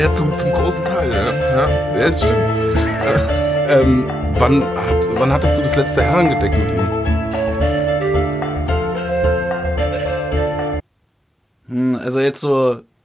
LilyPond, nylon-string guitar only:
\new Staff \with { instrumentName = "Nylon-string guitar" } { \time 2/4 \key d \minor \tempo 4 = 111 f4 <c' f' a'>4 | d4 <d' f' a'>4 | a,4 <a cis' e'>4 | d4 <a d' f'>4 |
f4 <c' f' a'>4 | d4 <d' f' a'>4 | a,4 <a cis' e'>4 | d4 <a d' f'>4 |
f4 <c' f' a'>4 | d4 <d' f' a'>4 | }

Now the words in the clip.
ja, zum, zum großen Teil, ja. ja. Ja, das stimmt. ähm, wann, habt, wann hattest du das letzte Herrengedeck mit ihm? Hm, Also jetzt so,